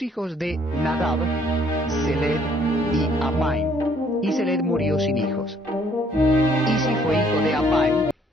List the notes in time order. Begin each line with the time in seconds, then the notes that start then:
0.46 D#2
0.71 A#3 D#4 G4
0.95 D#2
1.19 A#3 D#4 G4
1.42 D#2
1.66 A#3 D#4 G4
1.89 D#2 A#3 D4 G#4
2.13 A#3 D4 G#4
2.37 D#2
2.60 A#3 D4 G#4
2.85 D#2 G3
2.98 G#3
3.09 A#3 D4 G#4
3.33 D#2 D#4
3.71 D4
3.81 D#4 G4 A#4
3.95 C4
4.06 A#3
4.28 C4 D#4 G4 A#4
4.66 A#3
4.76 G1 G2 G3
5.22 D#4 G4 A#4
5.68 G3 D#4 G4 A#4
5.81 G#3
5.91 A#3
6.13 C2 C3 D#4 G4 C5
6.49 D4
6.74 C4
6.85 A#3
7.08 G#1 G#2 G#3 D#4 G#4 C5
7.33 G4
7.46 C4
7.57 A#1 A#2 D#4 F4 A#4
8.06 C3 D4 F4 A#4